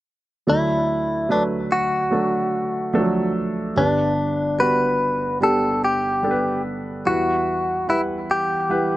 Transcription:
0.47 D2 D3 F#3 A3 D4 E4 A4
1.29 F#3 A3 D4 B4
1.72 F#4
2.11 F#3 A3 D4 A4
2.93 F3 A3 D4 A4
2.99 F#3
3.76 G1 G2 G3 B3 D4 B4
4.58 G3 B3 D4 F#4 B4
5.40 G3 B3 D4 G4 A4
5.85 G4
6.23 G3 B3 D4 A4
6.31 B4
7.05 E2 E3 G3 E4 F#4 B4
7.88 G3 E4 B4 F#5
8.31 G4
8.69 G3 E4 B4 F#5

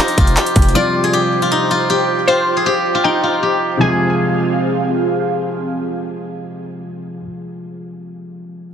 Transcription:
Already playing: C3 F3 G3 F4 G4 C5 G5
0.00 D#4
0.08 closed hi-hat
0.18 F1 F4, kick, closed hi-hat
0.27 closed hi-hat
0.37 G4, clap, closed hi-hat
0.46 closed hi-hat
0.56 F1, kick, closed hi-hat
0.62 closed hi-hat
0.69 closed hi-hat
0.74 C3 F3 G3 F4 G4 C5 D5 G5
1.04 G#4
1.13 G4
1.42 F4
1.52 D#4
1.71 F4
1.90 G4
2.28 F4 C5
2.57 G#4
2.66 G4
2.95 F4
3.04 D#4 G5
3.23 F4
3.43 G4
3.77 C3 F3 C4 F4 G#4 F5 G#5
3.82 G#3 F4

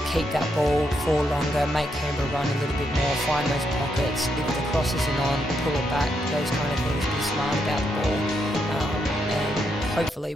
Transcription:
Already playing: D2 D3 A3 D4 F#4 D5
0.13 A3 D4 F#4 C#5, kick, tambourine
0.39 A2 D3 A3 D4 F#4 C#5, snare, open hi-hat, tambourine
0.54 tambourine
0.65 D2 A3 D4 F#4, kick
0.69 F#4
0.79 tambourine
0.90 D2 D3 A3 D4 F#4, kick, open hi-hat, tambourine
1.05 tambourine
1.16 D2 A3 D4 F#4, tambourine
1.30 tambourine
1.41 D2 D3 A3 D4 F#4, snare, open hi-hat, tambourine
1.66 A3 D4 F#4, tambourine
1.93 D2 D3 A3 D4 F#4, open hi-hat, tambourine
2.07 tambourine
2.18 A3 D4 F#4, kick, tambourine
2.43 A2 D3 A3 D4 F#4, snare, open hi-hat, tambourine
2.58 tambourine
2.69 D2 A3 D4 F#4, kick, tambourine
2.83 tambourine
2.93 B1 B2 D#3 F#3 B3 D#4 B4, kick, crash
3.19 F#3 B3 D#4 B4, ride, tambourine
3.24 B3
3.44 B1 F#3 B3 C#4 D#4 B4, snare, ride, tambourine
3.71 kick, ride, tambourine
3.96 B1 B2 D#3 F#3 B3 D#4 B4, kick, ride, tambourine
4.23 B1 F#3 B3 D#4 B4, ride, tambourine
4.47 B1 F#3 B3 D#4 G#4 B4, snare, ride, tambourine
4.62 snare
4.72 B1 F#3 B3 D#4 F#4 B4, kick, ride, tambourine
4.86 kick
4.98 B1 B2 D#3 F#3 B3 D#4 B4, kick, ride
5.24 B1 F#3 B3 D#4 B4, ride, tambourine
5.49 B1 F#3 B3 D#4 B4, snare, ride, tambourine
5.74 B1 C#4, kick, ride, tambourine
6.00 F#2 B2 D#3 F#3 B3 D#4 B4, kick, ride, tambourine
6.25 F#2 F#3 B3 D#4 B4, ride, tambourine
6.51 B1 F#3 B3 D#4 B4, snare, ride, tambourine
6.65 snare
6.75 B1 F#3 B3 D#4 B4, kick, ride, tambourine
6.90 kick
7.02 G#1 G#2 D#3 G#3 B3 D#4 B4, kick, ride
7.27 G#3 B3 D#4 B4, ride, tambourine
7.31 B3
7.52 G#1 G#3 B3 C#4 D#4 B4, snare, ride, tambourine
7.78 kick, ride, tambourine
8.03 G#1 G#2 D#3 G#3 B3 D#4 B4, kick, ride, tambourine
8.28 G#1 G#3 B3 D#4 B4, ride, tambourine
8.54 G#1 G#3 B3 D#4 G#4 B4, snare, ride, tambourine
8.79 G#1 G#3 B3 D#4 F#4 B4, kick, ride, tambourine
8.93 kick
9.04 G#1 G#2 D#3 G#3 B3 D#4 B4, kick, ride
9.31 G#1 G#3 B3 D#4 B4, ride, tambourine
9.55 G#1 G#3 B3 D#4 B4, snare, ride, tambourine
9.63 C#4
9.82 G#1 B3, kick, ride, tambourine
10.05 G#2 D#3

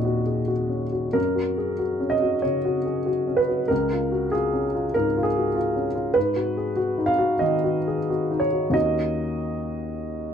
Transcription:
Already playing: D#2 A#2 C#4 F#4 G#4 D#5
0.05 F#4
0.26 G#4
0.48 F#4
0.69 C#4
0.92 F#4
1.13 F#2 A#4
1.35 F#4
1.58 G#4
1.79 F#4
2.00 C#4
2.10 D#5
2.22 F#4
2.42 C#3 C#5
2.65 F#4
2.85 G#4
3.06 F#4
3.27 C#4
3.37 B4
3.49 F#4
3.68 C#2 A#4
3.93 F4
4.12 F#4
4.32 F4 G#4
4.53 C#4
4.75 F4
4.94 G#2 A#4
5.17 F4
5.23 G#4
5.37 F#4
5.55 F4
5.76 C#4
5.95 F4
6.14 G#2 B4
6.36 F#4
6.57 G#4
6.76 F#4
6.98 D#4
7.06 F5
7.19 F#4
7.39 D#3 D#5
7.64 F#4
7.87 G#4
8.10 F#4
8.31 D#4
8.40 C#5
8.53 F#4
8.70 D#2 A#3 C#4 F#4 D#5

